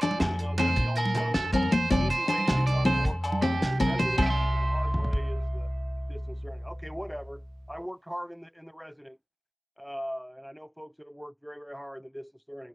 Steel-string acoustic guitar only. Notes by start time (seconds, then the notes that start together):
0.03 D4
0.60 C4
1.54 C4
1.72 A#3
1.90 C4
2.28 D4
2.85 C4
3.42 C4
3.80 C4
3.99 A#3
4.18 C4